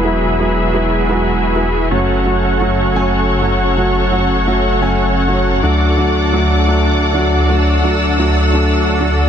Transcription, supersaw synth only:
X:1
M:4/4
L:1/8
Q:1/4=129
K:F#m
V:1 name="Supersaw synth"
[EFGBe]8 | [CFAcf]8- | [CFAcf]8 | [DFAdf]8- |
[DFAdf]8 |]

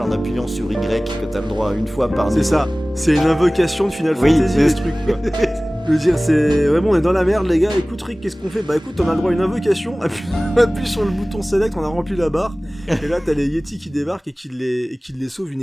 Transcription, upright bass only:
X:1
M:4/4
L:1/8
Q:"Swing" 1/4=51
K:F
V:1 name="Upright bass" clef=bass
G,,,4 C,,3 z | G,,,2- (3G,,, A,,, B,,, C,,4 | F,,, z F,,,6 |]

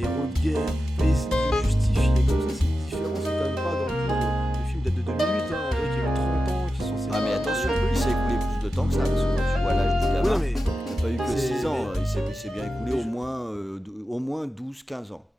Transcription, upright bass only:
X:1
M:3/4
L:1/8
Q:"Swing" 1/4=186
K:Fdor
V:1 name="Upright bass" clef=bass
F,,2 E,,2 D,,2 | C,, z B,,,2 A,,,2 | C,,2 D,,2 E,,2 | F,,6 |
C,,6 | F,,4 =E,,2 | C,,6 | A,,,4- A,,, z |
F,,,6 | F,,,6 | F,,,6 | F,,2 E,,2 C,, z |
F,,,2 A,,,2 B,,,2 | C,,2 D,, z E,,2 | F,,2 A,,2 G,,2 |]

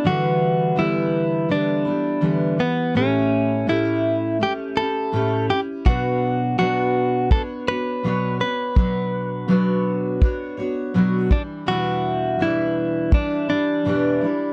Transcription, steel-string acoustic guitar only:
X:1
M:4/4
L:1/8
Q:"Swing 16ths" 1/4=83
K:Bm
V:1 name="Steel-string acoustic guitar"
[D,E,G,B,E]2 [D,E,G,B,E]2 [D,G,B,E] [G,B,E] [D,E,G,B,E] [G,B,E] | [A,,A,CEG]2 [A,,A,CEG]2 [A,CEG] [CEG] [A,,A,CEG] [CEG] | [B,,F,B,DFc]2 [B,,F,B,DFc]2 [B,DFc] [B,DFc] [B,,F,B,DFc] [B,DFc] | [B,,F,B,DFc]2 [B,,F,B,DFc]2 [B,DFc] [B,DFc] [B,,F,B,DFc] [E,G,DE] |
[E,,B,,E,G,DE]2 [E,,B,,E,G,DE]2 [E,G,DE] [E,G,DE] [E,,B,,E,G,DE] [E,G,DE] |]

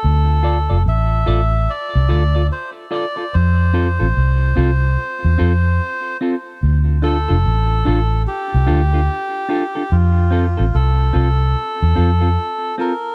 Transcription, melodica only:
X:1
M:4/4
L:1/8
Q:"Swing 16ths" 1/4=73
K:Dm
V:1 name="Melodica"
A2 e2 d2 c d | c6- c z | z A3 G4 | F2 A4- A B |]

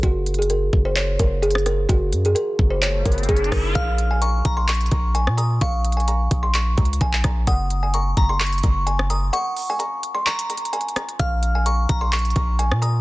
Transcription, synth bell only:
X:1
M:4/4
L:1/8
Q:1/4=129
K:Bbm
V:1 name="Synth bell"
z8 | z8 | f'2 d' b d'3 e' | d'4 z4 |
e'2 d' b d'3 e' | d'4 b2 z2 | f'2 d' b d'3 e' |]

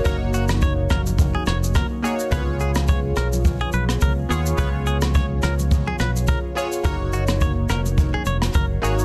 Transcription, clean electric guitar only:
X:1
M:4/4
L:1/16
Q:"Swing 16ths" 1/4=106
K:Dbmix
V:1 name="Clean electric guitar"
B z G z d z B z2 A d z B z A z | c z A z d z B z2 A c z B z A z | c z A z d z B z2 A c z B z A z | B z G z d z B z2 A d z B z A z |]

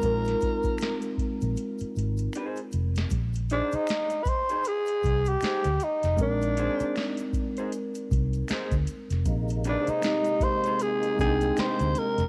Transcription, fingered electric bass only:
X:1
M:4/4
L:1/16
Q:"Swing 16ths" 1/4=78
K:Bbmix
V:1 name="Fingered electric bass" clef=bass
B,,,2 z4 z B,,, z2 A,,,2 z2 F,,,2 | B,,,3 z6 z C,,2 z D,, z F,,, | B,,,3 z6 z C,,2 z D,, z F,,, | B,,,3 z6 z C,,2 z D,, z F,,, |]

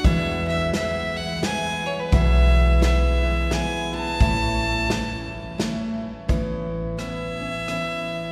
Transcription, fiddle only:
X:1
M:3/4
L:1/16
Q:"Swing" 1/4=86
K:A
V:1 name="Fiddle"
e2 e2 e2 f2 g2 c B | e4 e4 g2 a2- | a8 z4 | z4 e8 |]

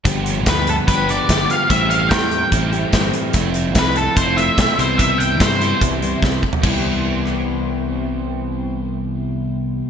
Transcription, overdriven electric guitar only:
X:1
M:4/4
L:1/8
Q:1/4=146
K:C
V:1 name="Overdriven electric guitar" clef=bass
[G,,D,F,G,B,G]4 [G,,D,F,G,B,G]4 | [A,,E,A,CE]4 [A,,E,A,CE]4 | [F,,C,F,A,C]4 [F,,C,F,A,CF]3 [C,E,G,E]- | [C,E,G,E]3 [C,E,G,E]4 z |
[C,G,EG]8- | [C,G,EG]8 |]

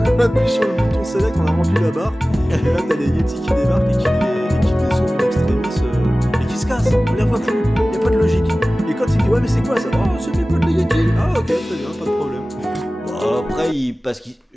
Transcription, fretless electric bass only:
X:1
M:4/4
L:1/16
Q:"Swing 16ths" 1/4=105
K:E
V:1 name="Fretless electric bass" clef=bass
A,,, z A,,, z2 A,,, z3 E,,3 A,, z2 E,,,- | E,,, z E,,, z2 E,,, z3 B,,,2 z E,,, z2 E,,,- | E,,, z E,,, z2 E,,, z3 B,,,2 z E,,, z2 A,,,- | A,,, z A,,, z2 A,,, z3 E,,2 z A,,, z2 A,,,- |
A,,, z A,,, z2 A,,, z3 E,,2 z A,,,3 E,,, | z16 |]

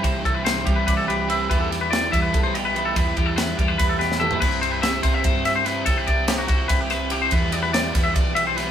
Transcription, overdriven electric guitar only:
X:1
M:7/8
L:1/8
Q:1/4=144
K:Clyd
V:1 name="Overdriven electric guitar"
[C,E,G,CE] [G,CE] [E,G,CE] [G,CE]3 [C,E,G,CE] | [E,G,B,E] [G,B,E] [E,G,B,E] [G,B,E]3 [E,G,B,E] | [E,G,B,E] [G,B,E] [E,G,B,E] [G,B,E]3 [E,G,B,E] | [C,G,CE] [G,CE] [C,G,CE] [G,CE]3 [C,G,CE] |
[C,G,CE] [G,CE] [C,G,CE] [G,CE]3 [C,G,CE] | [E,G,B,E] [G,B,E] [E,G,B,E] [G,B,E]3 [E,G,B,E] |]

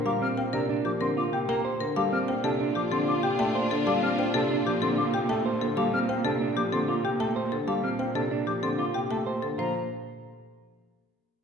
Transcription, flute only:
X:1
M:6/4
L:1/8
Q:1/4=189
K:Dphr
V:1 name="Flute"
d' f' f b z d' c' d' g b z2 | d' f' f a z d' c' d' g a z2 | d' f' f a z d' c' d' g a z2 | d' f' f a z d' c' d' g a z2 |
d' f' f a z d' c' d' g a z2 | b z8 z3 |]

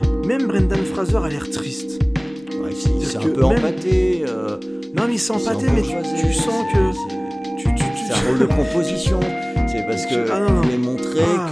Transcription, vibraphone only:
X:1
M:4/4
L:1/8
Q:"Swing 16ths" 1/4=85
K:Cdor
V:1 name="Vibraphone"
[G,CDEB]3 z4 [G,CDEB] | [G,CEFB]3 z4 [G,CEFB] | [G,CDEB]3 z4 [G,CDEB] | [G,CEFB]3 z4 [G,CEFB] |]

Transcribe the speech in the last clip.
même Brendan Fraser a l'air triste. Ouais, il s'est- un peu même- empâté. euh, Non, mais il s'est il s'est empâté, mais tu, sens que c'est- un rôle de composition. C'est parce que ah, non, il voulait montrer Ah.